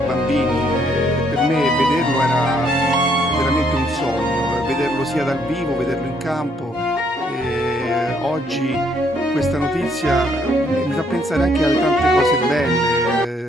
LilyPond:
<<
  \new Staff \with { instrumentName = "Violin section" } { \time 6/8 \key bes \minor \tempo 4. = 91 c''4 bes'8 des''4. | fis''8 b''4 bes''4 g''8 | a''8 des'''4 c'''4 a''8 | f''8 bes''4 a''4 f''8 |
des''4. r4. | r4 f''8 r4 ees''8 | r4 des''8 r4 des''8 | r4 des''8 r4 des''8 |
r4 des''8 r4 des''8 | r4 b'8 r4 cis''8 | }
  \new Staff \with { instrumentName = "Violin section" } { \time 6/8 \key bes \minor << { ees''2. | dis''4. f''4.~ | f''4. ees''4. | bes'4. c''4. |
bes'2~ bes'8 r8 | f''8 bes''8 ges''8 a''4 f''8 | ees''8 c''8 des''8 f''8 des''8 ees''8 | des''8 ges''8 ees''8 f''8 ees''8 des''8 |
c''8 aes'8 bes'8 des''8 ees''8 f''8 | fis''8 b''8 aes''8 bes''4 g''8 | } \\ { ges'4. bes'4. | b'4. a'4.~ | a'4. a'4. | f'4. f'4. |
f'2~ f'8 r8 | r2. | r2. | r2. |
r2. | r2. | } >> }
  \new Staff \with { instrumentName = "Cello section" } { \time 6/8 \key bes \minor ges,4. f,4. | dis,4. e,4. | f,4. ees,4. | des,4. f,4. |
bes,4. c8 bes,8 aes,8 | f'8 bes'8 ges'8 a'4 f'8 | ees'8 c'8 des'8 f'8 des'8 ees'8 | des'8 ges'8 ees'8 f'8 ees'8 des'8 |
c'8 aes8 bes8 des'8 ees'8 f'8 | fis'8 b'8 aes'8 bes'4 g'8 | }
  \new Staff \with { instrumentName = "Viola section" } { \time 6/8 \key bes \minor << { bes2. | dis'4. cis'4. | c'4. c'4. | des'4. ees'4. |
des'2~ des'8 r8 | r4 f'8 r4 f'8 | r4 f'8 r4 f'8 | r4 ges'8 r4 aes'8 |
r4 ges'8 r4 ges'8 | r4 fis'8 r4 g'8 | } \\ { ees'4. des'8 aes8 bes8 | b4. cis'4.~ | cis'4. ees'4. | f4. f4. |
f2~ f8 r8 | r4 des'8 r4 c'8 | r4 bes8 r4 bes8 | r4 bes8 r4 ces'8 |
r4 bes8 r4 bes8 | r4 b8 r4 bes8 | } >> }
  \new Staff \with { instrumentName = "Double bass section" } { \clef bass \time 6/8 \key bes \minor ges,,4. f,,4. | dis,4. e,,4. | f,,4. ees,4. | des,4. f,,4. |
bes,,2~ bes,,8 r8 | bes,,4. f,,4. | bes,,4. f,,4. | ges,,4. des,4. |
ges,4. des,4. | dis,4. e,4. | }
>>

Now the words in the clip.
bambini e, e, per me vederlo era veramente un sogno, vederlo sia dal vivo, vederlo in campo. E oggi questa notizia eh, mi fa pensare anche alle tante cose belle,